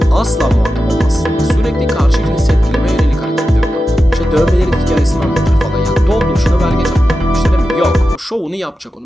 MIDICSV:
0, 0, Header, 1, 7, 480
1, 0, Start_track
1, 0, Key_signature, 1, "minor"
1, 0, Tempo, 495868
1, 15, Time_signature, 4, 2, 24, 8
1, 7893, End_track
2, 0, Start_track
2, 0, Title_t, "Analog synth pad"
2, 0, Program_c, 0, 89
2, 3856, Note_on_c, 0, 55, 80
2, 3856, Note_on_c, 0, 76, 72
2, 3856, Note_on_c, 0, 86, 91
2, 3857, Note_on_c, 0, 83, 72
2, 7657, Note_off_c, 0, 83, 0
2, 7696, Note_on_c, 0, 81, 74
2, 7893, Note_off_c, 0, 55, 0
2, 7893, Note_off_c, 0, 76, 0
2, 7893, Note_off_c, 0, 81, 0
2, 7893, Note_off_c, 0, 86, 0
2, 7893, End_track
3, 0, Start_track
3, 0, Title_t, "Marimba"
3, 0, Program_c, 1, 12
3, 13, Note_on_c, 1, 64, 75
3, 137, Note_off_c, 1, 64, 0
3, 253, Note_on_c, 1, 71, 75
3, 384, Note_off_c, 1, 71, 0
3, 391, Note_on_c, 1, 74, 92
3, 488, Note_off_c, 1, 74, 0
3, 495, Note_on_c, 1, 67, 78
3, 618, Note_off_c, 1, 67, 0
3, 631, Note_on_c, 1, 59, 76
3, 729, Note_off_c, 1, 59, 0
3, 733, Note_on_c, 1, 62, 70
3, 808, Note_off_c, 1, 62, 0
3, 871, Note_on_c, 1, 64, 96
3, 969, Note_off_c, 1, 64, 0
3, 1212, Note_on_c, 1, 64, 95
3, 1287, Note_off_c, 1, 64, 0
3, 1453, Note_on_c, 1, 64, 79
3, 1577, Note_off_c, 1, 64, 0
3, 1691, Note_on_c, 1, 71, 96
3, 1817, Note_off_c, 1, 71, 0
3, 1830, Note_on_c, 1, 67, 74
3, 1923, Note_off_c, 1, 67, 0
3, 1931, Note_on_c, 1, 64, 80
3, 2057, Note_off_c, 1, 64, 0
3, 2172, Note_on_c, 1, 71, 73
3, 2304, Note_off_c, 1, 71, 0
3, 2309, Note_on_c, 1, 74, 94
3, 2408, Note_off_c, 1, 74, 0
3, 2413, Note_on_c, 1, 67, 76
3, 2538, Note_off_c, 1, 67, 0
3, 2551, Note_on_c, 1, 59, 71
3, 2649, Note_off_c, 1, 59, 0
3, 2653, Note_on_c, 1, 62, 72
3, 2728, Note_off_c, 1, 62, 0
3, 2791, Note_on_c, 1, 64, 97
3, 2889, Note_off_c, 1, 64, 0
3, 3133, Note_on_c, 1, 64, 93
3, 3208, Note_off_c, 1, 64, 0
3, 3373, Note_on_c, 1, 64, 79
3, 3497, Note_off_c, 1, 64, 0
3, 3612, Note_on_c, 1, 71, 100
3, 3737, Note_off_c, 1, 71, 0
3, 3750, Note_on_c, 1, 67, 71
3, 3843, Note_off_c, 1, 67, 0
3, 3853, Note_on_c, 1, 64, 75
3, 3978, Note_off_c, 1, 64, 0
3, 4093, Note_on_c, 1, 71, 69
3, 4224, Note_off_c, 1, 71, 0
3, 4230, Note_on_c, 1, 74, 96
3, 4328, Note_off_c, 1, 74, 0
3, 4331, Note_on_c, 1, 67, 75
3, 4457, Note_off_c, 1, 67, 0
3, 4470, Note_on_c, 1, 59, 75
3, 4568, Note_off_c, 1, 59, 0
3, 4573, Note_on_c, 1, 62, 72
3, 4648, Note_off_c, 1, 62, 0
3, 4710, Note_on_c, 1, 64, 95
3, 4808, Note_off_c, 1, 64, 0
3, 5053, Note_on_c, 1, 64, 96
3, 5128, Note_off_c, 1, 64, 0
3, 5292, Note_on_c, 1, 64, 76
3, 5417, Note_off_c, 1, 64, 0
3, 5533, Note_on_c, 1, 71, 99
3, 5657, Note_off_c, 1, 71, 0
3, 5671, Note_on_c, 1, 67, 71
3, 5763, Note_off_c, 1, 67, 0
3, 5773, Note_on_c, 1, 64, 81
3, 5897, Note_off_c, 1, 64, 0
3, 6013, Note_on_c, 1, 71, 73
3, 6144, Note_off_c, 1, 71, 0
3, 6150, Note_on_c, 1, 74, 93
3, 6248, Note_off_c, 1, 74, 0
3, 6254, Note_on_c, 1, 67, 76
3, 6378, Note_off_c, 1, 67, 0
3, 6390, Note_on_c, 1, 59, 78
3, 6488, Note_off_c, 1, 59, 0
3, 6494, Note_on_c, 1, 62, 75
3, 6569, Note_off_c, 1, 62, 0
3, 6632, Note_on_c, 1, 64, 98
3, 6729, Note_off_c, 1, 64, 0
3, 6973, Note_on_c, 1, 64, 96
3, 7048, Note_off_c, 1, 64, 0
3, 7214, Note_on_c, 1, 64, 78
3, 7338, Note_off_c, 1, 64, 0
3, 7453, Note_on_c, 1, 71, 99
3, 7578, Note_off_c, 1, 71, 0
3, 7591, Note_on_c, 1, 67, 70
3, 7683, Note_off_c, 1, 67, 0
3, 7692, Note_on_c, 1, 64, 82
3, 7817, Note_off_c, 1, 64, 0
3, 7893, End_track
4, 0, Start_track
4, 0, Title_t, "Tonewheel organ"
4, 0, Program_c, 2, 16
4, 13, Note_on_c, 2, 57, 78
4, 13, Note_on_c, 2, 62, 70
4, 13, Note_on_c, 2, 67, 72
4, 13, Note_on_c, 2, 71, 85
4, 14, Note_on_c, 2, 64, 73
4, 709, Note_off_c, 2, 57, 0
4, 709, Note_off_c, 2, 62, 0
4, 709, Note_off_c, 2, 64, 0
4, 709, Note_off_c, 2, 67, 0
4, 709, Note_off_c, 2, 71, 0
4, 730, Note_on_c, 2, 57, 92
4, 731, Note_on_c, 2, 62, 89
4, 731, Note_on_c, 2, 64, 86
4, 731, Note_on_c, 2, 67, 88
4, 731, Note_on_c, 2, 71, 106
4, 1908, Note_off_c, 2, 57, 0
4, 1908, Note_off_c, 2, 62, 0
4, 1908, Note_off_c, 2, 64, 0
4, 1908, Note_off_c, 2, 67, 0
4, 1908, Note_off_c, 2, 71, 0
4, 1932, Note_on_c, 2, 62, 74
4, 1932, Note_on_c, 2, 67, 73
4, 1932, Note_on_c, 2, 71, 86
4, 1933, Note_on_c, 2, 57, 77
4, 1933, Note_on_c, 2, 64, 70
4, 2629, Note_off_c, 2, 57, 0
4, 2629, Note_off_c, 2, 62, 0
4, 2629, Note_off_c, 2, 64, 0
4, 2629, Note_off_c, 2, 67, 0
4, 2629, Note_off_c, 2, 71, 0
4, 2654, Note_on_c, 2, 62, 89
4, 2654, Note_on_c, 2, 64, 84
4, 2654, Note_on_c, 2, 67, 85
4, 2654, Note_on_c, 2, 71, 102
4, 2655, Note_on_c, 2, 57, 97
4, 3830, Note_off_c, 2, 57, 0
4, 3830, Note_off_c, 2, 62, 0
4, 3830, Note_off_c, 2, 64, 0
4, 3830, Note_off_c, 2, 67, 0
4, 3830, Note_off_c, 2, 71, 0
4, 3851, Note_on_c, 2, 64, 71
4, 3852, Note_on_c, 2, 55, 77
4, 3852, Note_on_c, 2, 62, 71
4, 3852, Note_on_c, 2, 66, 71
4, 3852, Note_on_c, 2, 71, 83
4, 4548, Note_off_c, 2, 55, 0
4, 4548, Note_off_c, 2, 62, 0
4, 4548, Note_off_c, 2, 64, 0
4, 4548, Note_off_c, 2, 71, 0
4, 4549, Note_off_c, 2, 66, 0
4, 4572, Note_on_c, 2, 55, 97
4, 4572, Note_on_c, 2, 62, 89
4, 4572, Note_on_c, 2, 64, 87
4, 4572, Note_on_c, 2, 66, 86
4, 4572, Note_on_c, 2, 71, 106
4, 5748, Note_off_c, 2, 55, 0
4, 5748, Note_off_c, 2, 62, 0
4, 5749, Note_off_c, 2, 64, 0
4, 5749, Note_off_c, 2, 66, 0
4, 5749, Note_off_c, 2, 71, 0
4, 5771, Note_on_c, 2, 55, 80
4, 5771, Note_on_c, 2, 71, 87
4, 5772, Note_on_c, 2, 62, 71
4, 5772, Note_on_c, 2, 64, 70
4, 5772, Note_on_c, 2, 66, 72
4, 6468, Note_off_c, 2, 55, 0
4, 6468, Note_off_c, 2, 64, 0
4, 6468, Note_off_c, 2, 66, 0
4, 6468, Note_off_c, 2, 71, 0
4, 6469, Note_off_c, 2, 62, 0
4, 6492, Note_on_c, 2, 55, 98
4, 6492, Note_on_c, 2, 66, 88
4, 6492, Note_on_c, 2, 71, 103
4, 6493, Note_on_c, 2, 62, 91
4, 6493, Note_on_c, 2, 64, 85
4, 7669, Note_off_c, 2, 55, 0
4, 7669, Note_off_c, 2, 62, 0
4, 7669, Note_off_c, 2, 64, 0
4, 7669, Note_off_c, 2, 66, 0
4, 7669, Note_off_c, 2, 71, 0
4, 7692, Note_on_c, 2, 55, 78
4, 7692, Note_on_c, 2, 62, 74
4, 7692, Note_on_c, 2, 64, 69
4, 7692, Note_on_c, 2, 66, 71
4, 7692, Note_on_c, 2, 71, 87
4, 7893, Note_off_c, 2, 55, 0
4, 7893, Note_off_c, 2, 62, 0
4, 7893, Note_off_c, 2, 64, 0
4, 7893, Note_off_c, 2, 66, 0
4, 7893, Note_off_c, 2, 71, 0
4, 7893, End_track
5, 0, Start_track
5, 0, Title_t, "Analog synth bass"
5, 0, Program_c, 3, 38
5, 14, Note_on_c, 3, 33, 91
5, 321, Note_off_c, 3, 33, 0
5, 389, Note_on_c, 3, 33, 90
5, 920, Note_off_c, 3, 33, 0
5, 1108, Note_on_c, 3, 40, 84
5, 1261, Note_off_c, 3, 40, 0
5, 1348, Note_on_c, 3, 38, 90
5, 1879, Note_off_c, 3, 38, 0
5, 1933, Note_on_c, 3, 33, 92
5, 2240, Note_off_c, 3, 33, 0
5, 2310, Note_on_c, 3, 33, 91
5, 2840, Note_off_c, 3, 33, 0
5, 3372, Note_on_c, 3, 45, 89
5, 3466, Note_off_c, 3, 45, 0
5, 3750, Note_on_c, 3, 33, 89
5, 3820, Note_off_c, 3, 33, 0
5, 3853, Note_on_c, 3, 28, 93
5, 4160, Note_off_c, 3, 28, 0
5, 4229, Note_on_c, 3, 28, 94
5, 4760, Note_off_c, 3, 28, 0
5, 4951, Note_on_c, 3, 35, 86
5, 5102, Note_off_c, 3, 35, 0
5, 5189, Note_on_c, 3, 31, 94
5, 5720, Note_off_c, 3, 31, 0
5, 5774, Note_on_c, 3, 28, 93
5, 6081, Note_off_c, 3, 28, 0
5, 6151, Note_on_c, 3, 28, 92
5, 6681, Note_off_c, 3, 28, 0
5, 6973, Note_on_c, 3, 28, 90
5, 7280, Note_off_c, 3, 28, 0
5, 7351, Note_on_c, 3, 28, 95
5, 7421, Note_off_c, 3, 28, 0
5, 7591, Note_on_c, 3, 40, 80
5, 7661, Note_off_c, 3, 40, 0
5, 7694, Note_on_c, 3, 28, 92
5, 7893, Note_off_c, 3, 28, 0
5, 7893, End_track
6, 0, Start_track
6, 0, Title_t, "Darbuka"
6, 251, Note_on_c, 9, 62, 90
6, 256, Note_on_c, 9, 63, 54
6, 348, Note_off_c, 9, 62, 0
6, 353, Note_off_c, 9, 63, 0
6, 494, Note_on_c, 9, 63, 63
6, 591, Note_off_c, 9, 63, 0
6, 631, Note_on_c, 9, 62, 80
6, 728, Note_off_c, 9, 62, 0
6, 732, Note_on_c, 9, 63, 81
6, 829, Note_off_c, 9, 63, 0
6, 969, Note_on_c, 9, 64, 88
6, 1066, Note_off_c, 9, 64, 0
6, 1110, Note_on_c, 9, 63, 62
6, 1207, Note_off_c, 9, 63, 0
6, 1222, Note_on_c, 9, 62, 92
6, 1319, Note_off_c, 9, 62, 0
6, 1342, Note_on_c, 9, 64, 82
6, 1349, Note_on_c, 9, 63, 63
6, 1439, Note_off_c, 9, 64, 0
6, 1446, Note_off_c, 9, 63, 0
6, 1589, Note_on_c, 9, 63, 85
6, 1686, Note_off_c, 9, 63, 0
6, 1933, Note_on_c, 9, 63, 62
6, 2029, Note_off_c, 9, 63, 0
6, 2163, Note_on_c, 9, 62, 103
6, 2170, Note_on_c, 9, 64, 86
6, 2174, Note_on_c, 9, 63, 62
6, 2260, Note_off_c, 9, 62, 0
6, 2267, Note_off_c, 9, 64, 0
6, 2271, Note_off_c, 9, 63, 0
6, 2411, Note_on_c, 9, 63, 82
6, 2508, Note_off_c, 9, 63, 0
6, 2546, Note_on_c, 9, 62, 77
6, 2643, Note_off_c, 9, 62, 0
6, 2786, Note_on_c, 9, 63, 52
6, 2883, Note_off_c, 9, 63, 0
6, 3024, Note_on_c, 9, 64, 91
6, 3029, Note_on_c, 9, 63, 58
6, 3121, Note_off_c, 9, 64, 0
6, 3126, Note_off_c, 9, 63, 0
6, 3131, Note_on_c, 9, 62, 110
6, 3228, Note_off_c, 9, 62, 0
6, 3276, Note_on_c, 9, 63, 87
6, 3373, Note_off_c, 9, 63, 0
6, 3608, Note_on_c, 9, 63, 59
6, 3705, Note_off_c, 9, 63, 0
6, 3993, Note_on_c, 9, 63, 61
6, 4090, Note_off_c, 9, 63, 0
6, 4098, Note_on_c, 9, 62, 96
6, 4195, Note_off_c, 9, 62, 0
6, 4229, Note_on_c, 9, 63, 93
6, 4326, Note_off_c, 9, 63, 0
6, 4473, Note_on_c, 9, 62, 76
6, 4570, Note_off_c, 9, 62, 0
6, 4570, Note_on_c, 9, 63, 62
6, 4667, Note_off_c, 9, 63, 0
6, 4808, Note_on_c, 9, 63, 61
6, 4810, Note_on_c, 9, 64, 87
6, 4905, Note_off_c, 9, 63, 0
6, 4907, Note_off_c, 9, 64, 0
6, 5052, Note_on_c, 9, 63, 84
6, 5054, Note_on_c, 9, 62, 116
6, 5149, Note_off_c, 9, 63, 0
6, 5151, Note_off_c, 9, 62, 0
6, 5191, Note_on_c, 9, 64, 93
6, 5287, Note_off_c, 9, 64, 0
6, 5428, Note_on_c, 9, 63, 54
6, 5525, Note_off_c, 9, 63, 0
6, 5675, Note_on_c, 9, 63, 63
6, 5772, Note_off_c, 9, 63, 0
6, 5913, Note_on_c, 9, 63, 85
6, 6009, Note_on_c, 9, 64, 91
6, 6010, Note_off_c, 9, 63, 0
6, 6011, Note_on_c, 9, 62, 108
6, 6106, Note_off_c, 9, 64, 0
6, 6108, Note_off_c, 9, 62, 0
6, 6249, Note_on_c, 9, 63, 65
6, 6346, Note_off_c, 9, 63, 0
6, 6492, Note_on_c, 9, 63, 64
6, 6589, Note_off_c, 9, 63, 0
6, 6730, Note_on_c, 9, 63, 92
6, 6827, Note_off_c, 9, 63, 0
6, 6869, Note_on_c, 9, 64, 88
6, 6966, Note_off_c, 9, 64, 0
6, 6974, Note_on_c, 9, 62, 116
6, 7071, Note_off_c, 9, 62, 0
6, 7110, Note_on_c, 9, 63, 71
6, 7207, Note_off_c, 9, 63, 0
6, 7344, Note_on_c, 9, 63, 67
6, 7440, Note_off_c, 9, 63, 0
6, 7595, Note_on_c, 9, 63, 89
6, 7692, Note_off_c, 9, 63, 0
6, 7893, End_track
7, 0, Start_track
7, 0, Title_t, "Drums"
7, 14, Note_on_c, 9, 36, 109
7, 14, Note_on_c, 9, 37, 71
7, 15, Note_on_c, 9, 82, 62
7, 110, Note_off_c, 9, 36, 0
7, 111, Note_off_c, 9, 37, 0
7, 111, Note_off_c, 9, 82, 0
7, 151, Note_on_c, 9, 82, 33
7, 248, Note_off_c, 9, 82, 0
7, 389, Note_on_c, 9, 82, 75
7, 391, Note_on_c, 9, 37, 81
7, 485, Note_off_c, 9, 82, 0
7, 488, Note_off_c, 9, 37, 0
7, 493, Note_on_c, 9, 36, 102
7, 496, Note_on_c, 9, 82, 52
7, 590, Note_off_c, 9, 36, 0
7, 593, Note_off_c, 9, 82, 0
7, 629, Note_on_c, 9, 82, 37
7, 632, Note_on_c, 9, 37, 78
7, 726, Note_off_c, 9, 82, 0
7, 729, Note_off_c, 9, 37, 0
7, 872, Note_on_c, 9, 82, 62
7, 969, Note_off_c, 9, 82, 0
7, 973, Note_on_c, 9, 36, 109
7, 974, Note_on_c, 9, 37, 68
7, 976, Note_on_c, 9, 82, 57
7, 1070, Note_off_c, 9, 36, 0
7, 1071, Note_off_c, 9, 37, 0
7, 1072, Note_off_c, 9, 82, 0
7, 1105, Note_on_c, 9, 82, 38
7, 1202, Note_off_c, 9, 82, 0
7, 1213, Note_on_c, 9, 37, 81
7, 1310, Note_off_c, 9, 37, 0
7, 1348, Note_on_c, 9, 82, 77
7, 1445, Note_off_c, 9, 82, 0
7, 1452, Note_on_c, 9, 36, 105
7, 1453, Note_on_c, 9, 37, 73
7, 1453, Note_on_c, 9, 82, 59
7, 1549, Note_off_c, 9, 36, 0
7, 1549, Note_off_c, 9, 37, 0
7, 1550, Note_off_c, 9, 82, 0
7, 1585, Note_on_c, 9, 82, 35
7, 1682, Note_off_c, 9, 82, 0
7, 1830, Note_on_c, 9, 82, 73
7, 1831, Note_on_c, 9, 37, 85
7, 1927, Note_off_c, 9, 82, 0
7, 1928, Note_off_c, 9, 37, 0
7, 1928, Note_on_c, 9, 82, 56
7, 1933, Note_on_c, 9, 36, 112
7, 2024, Note_off_c, 9, 82, 0
7, 2030, Note_off_c, 9, 36, 0
7, 2064, Note_on_c, 9, 82, 38
7, 2072, Note_on_c, 9, 37, 84
7, 2161, Note_off_c, 9, 82, 0
7, 2169, Note_off_c, 9, 37, 0
7, 2304, Note_on_c, 9, 82, 76
7, 2310, Note_on_c, 9, 36, 56
7, 2401, Note_off_c, 9, 82, 0
7, 2407, Note_off_c, 9, 36, 0
7, 2410, Note_on_c, 9, 82, 61
7, 2413, Note_on_c, 9, 36, 110
7, 2414, Note_on_c, 9, 37, 69
7, 2506, Note_off_c, 9, 82, 0
7, 2510, Note_off_c, 9, 36, 0
7, 2511, Note_off_c, 9, 37, 0
7, 2545, Note_on_c, 9, 82, 34
7, 2642, Note_off_c, 9, 82, 0
7, 2653, Note_on_c, 9, 37, 85
7, 2750, Note_off_c, 9, 37, 0
7, 2787, Note_on_c, 9, 82, 66
7, 2884, Note_off_c, 9, 82, 0
7, 2888, Note_on_c, 9, 82, 61
7, 2893, Note_on_c, 9, 36, 117
7, 2894, Note_on_c, 9, 37, 69
7, 2985, Note_off_c, 9, 82, 0
7, 2990, Note_off_c, 9, 36, 0
7, 2991, Note_off_c, 9, 37, 0
7, 3026, Note_on_c, 9, 82, 36
7, 3123, Note_off_c, 9, 82, 0
7, 3269, Note_on_c, 9, 82, 75
7, 3272, Note_on_c, 9, 37, 86
7, 3366, Note_off_c, 9, 82, 0
7, 3369, Note_off_c, 9, 37, 0
7, 3373, Note_on_c, 9, 36, 107
7, 3374, Note_on_c, 9, 82, 54
7, 3470, Note_off_c, 9, 36, 0
7, 3471, Note_off_c, 9, 82, 0
7, 3512, Note_on_c, 9, 82, 33
7, 3513, Note_on_c, 9, 37, 85
7, 3609, Note_off_c, 9, 37, 0
7, 3609, Note_off_c, 9, 82, 0
7, 3752, Note_on_c, 9, 82, 69
7, 3846, Note_off_c, 9, 82, 0
7, 3846, Note_on_c, 9, 82, 54
7, 3853, Note_on_c, 9, 36, 112
7, 3854, Note_on_c, 9, 62, 55
7, 3943, Note_off_c, 9, 82, 0
7, 3950, Note_off_c, 9, 36, 0
7, 3951, Note_off_c, 9, 62, 0
7, 3992, Note_on_c, 9, 37, 89
7, 3996, Note_on_c, 9, 82, 41
7, 4089, Note_off_c, 9, 37, 0
7, 4093, Note_off_c, 9, 82, 0
7, 4097, Note_on_c, 9, 62, 37
7, 4193, Note_off_c, 9, 62, 0
7, 4219, Note_on_c, 9, 63, 58
7, 4227, Note_on_c, 9, 82, 73
7, 4232, Note_on_c, 9, 64, 98
7, 4316, Note_off_c, 9, 63, 0
7, 4324, Note_off_c, 9, 82, 0
7, 4329, Note_off_c, 9, 64, 0
7, 4331, Note_on_c, 9, 62, 52
7, 4333, Note_on_c, 9, 36, 113
7, 4335, Note_on_c, 9, 37, 73
7, 4339, Note_on_c, 9, 82, 56
7, 4427, Note_off_c, 9, 62, 0
7, 4430, Note_off_c, 9, 36, 0
7, 4432, Note_off_c, 9, 37, 0
7, 4435, Note_off_c, 9, 82, 0
7, 4465, Note_on_c, 9, 63, 105
7, 4470, Note_on_c, 9, 82, 37
7, 4562, Note_off_c, 9, 63, 0
7, 4567, Note_off_c, 9, 82, 0
7, 4570, Note_on_c, 9, 64, 91
7, 4575, Note_on_c, 9, 37, 88
7, 4667, Note_off_c, 9, 64, 0
7, 4672, Note_off_c, 9, 37, 0
7, 4709, Note_on_c, 9, 62, 38
7, 4710, Note_on_c, 9, 82, 78
7, 4806, Note_off_c, 9, 62, 0
7, 4806, Note_off_c, 9, 82, 0
7, 4814, Note_on_c, 9, 36, 114
7, 4814, Note_on_c, 9, 37, 74
7, 4814, Note_on_c, 9, 82, 64
7, 4910, Note_off_c, 9, 36, 0
7, 4911, Note_off_c, 9, 37, 0
7, 4911, Note_off_c, 9, 82, 0
7, 4950, Note_on_c, 9, 62, 48
7, 4954, Note_on_c, 9, 82, 40
7, 5047, Note_off_c, 9, 62, 0
7, 5051, Note_off_c, 9, 82, 0
7, 5054, Note_on_c, 9, 63, 89
7, 5057, Note_on_c, 9, 64, 97
7, 5151, Note_off_c, 9, 63, 0
7, 5154, Note_off_c, 9, 64, 0
7, 5191, Note_on_c, 9, 62, 39
7, 5191, Note_on_c, 9, 82, 70
7, 5192, Note_on_c, 9, 37, 89
7, 5288, Note_off_c, 9, 62, 0
7, 5288, Note_off_c, 9, 82, 0
7, 5289, Note_off_c, 9, 37, 0
7, 5291, Note_on_c, 9, 82, 64
7, 5293, Note_on_c, 9, 36, 107
7, 5297, Note_on_c, 9, 64, 85
7, 5387, Note_off_c, 9, 82, 0
7, 5390, Note_off_c, 9, 36, 0
7, 5393, Note_off_c, 9, 64, 0
7, 5428, Note_on_c, 9, 62, 51
7, 5431, Note_on_c, 9, 37, 92
7, 5433, Note_on_c, 9, 82, 37
7, 5525, Note_off_c, 9, 62, 0
7, 5528, Note_off_c, 9, 37, 0
7, 5530, Note_off_c, 9, 82, 0
7, 5665, Note_on_c, 9, 82, 73
7, 5674, Note_on_c, 9, 63, 65
7, 5762, Note_off_c, 9, 82, 0
7, 5770, Note_off_c, 9, 63, 0
7, 5772, Note_on_c, 9, 37, 78
7, 5773, Note_on_c, 9, 62, 46
7, 5774, Note_on_c, 9, 36, 119
7, 5779, Note_on_c, 9, 82, 69
7, 5869, Note_off_c, 9, 37, 0
7, 5870, Note_off_c, 9, 36, 0
7, 5870, Note_off_c, 9, 62, 0
7, 5876, Note_off_c, 9, 82, 0
7, 5916, Note_on_c, 9, 82, 41
7, 6011, Note_on_c, 9, 37, 81
7, 6012, Note_off_c, 9, 82, 0
7, 6015, Note_on_c, 9, 62, 39
7, 6108, Note_off_c, 9, 37, 0
7, 6112, Note_off_c, 9, 62, 0
7, 6148, Note_on_c, 9, 63, 63
7, 6151, Note_on_c, 9, 36, 61
7, 6153, Note_on_c, 9, 64, 101
7, 6153, Note_on_c, 9, 82, 73
7, 6245, Note_off_c, 9, 63, 0
7, 6248, Note_off_c, 9, 36, 0
7, 6250, Note_off_c, 9, 64, 0
7, 6250, Note_off_c, 9, 82, 0
7, 6251, Note_on_c, 9, 62, 46
7, 6253, Note_on_c, 9, 36, 115
7, 6253, Note_on_c, 9, 37, 80
7, 6255, Note_on_c, 9, 82, 67
7, 6348, Note_off_c, 9, 62, 0
7, 6350, Note_off_c, 9, 36, 0
7, 6350, Note_off_c, 9, 37, 0
7, 6352, Note_off_c, 9, 82, 0
7, 6384, Note_on_c, 9, 82, 39
7, 6389, Note_on_c, 9, 63, 98
7, 6480, Note_off_c, 9, 82, 0
7, 6486, Note_off_c, 9, 63, 0
7, 6490, Note_on_c, 9, 63, 57
7, 6494, Note_on_c, 9, 64, 92
7, 6587, Note_off_c, 9, 63, 0
7, 6591, Note_off_c, 9, 64, 0
7, 6626, Note_on_c, 9, 62, 36
7, 6631, Note_on_c, 9, 37, 89
7, 6631, Note_on_c, 9, 82, 79
7, 6723, Note_off_c, 9, 62, 0
7, 6727, Note_off_c, 9, 82, 0
7, 6728, Note_off_c, 9, 37, 0
7, 6733, Note_on_c, 9, 36, 119
7, 6736, Note_on_c, 9, 82, 66
7, 6738, Note_on_c, 9, 64, 98
7, 6830, Note_off_c, 9, 36, 0
7, 6833, Note_off_c, 9, 82, 0
7, 6835, Note_off_c, 9, 64, 0
7, 6866, Note_on_c, 9, 82, 39
7, 6870, Note_on_c, 9, 37, 97
7, 6875, Note_on_c, 9, 62, 54
7, 6876, Note_on_c, 9, 63, 110
7, 6962, Note_off_c, 9, 82, 0
7, 6967, Note_off_c, 9, 37, 0
7, 6972, Note_off_c, 9, 62, 0
7, 6973, Note_off_c, 9, 63, 0
7, 7109, Note_on_c, 9, 82, 79
7, 7116, Note_on_c, 9, 62, 40
7, 7205, Note_off_c, 9, 82, 0
7, 7209, Note_on_c, 9, 82, 58
7, 7212, Note_off_c, 9, 62, 0
7, 7213, Note_on_c, 9, 36, 122
7, 7213, Note_on_c, 9, 37, 78
7, 7305, Note_off_c, 9, 82, 0
7, 7310, Note_off_c, 9, 36, 0
7, 7310, Note_off_c, 9, 37, 0
7, 7351, Note_on_c, 9, 62, 45
7, 7353, Note_on_c, 9, 82, 39
7, 7448, Note_off_c, 9, 62, 0
7, 7450, Note_off_c, 9, 82, 0
7, 7453, Note_on_c, 9, 37, 89
7, 7550, Note_off_c, 9, 37, 0
7, 7591, Note_on_c, 9, 82, 74
7, 7687, Note_off_c, 9, 82, 0
7, 7691, Note_on_c, 9, 82, 66
7, 7694, Note_on_c, 9, 36, 118
7, 7694, Note_on_c, 9, 37, 80
7, 7694, Note_on_c, 9, 62, 49
7, 7788, Note_off_c, 9, 82, 0
7, 7791, Note_off_c, 9, 36, 0
7, 7791, Note_off_c, 9, 37, 0
7, 7791, Note_off_c, 9, 62, 0
7, 7837, Note_on_c, 9, 82, 40
7, 7893, Note_off_c, 9, 82, 0
7, 7893, End_track
0, 0, End_of_file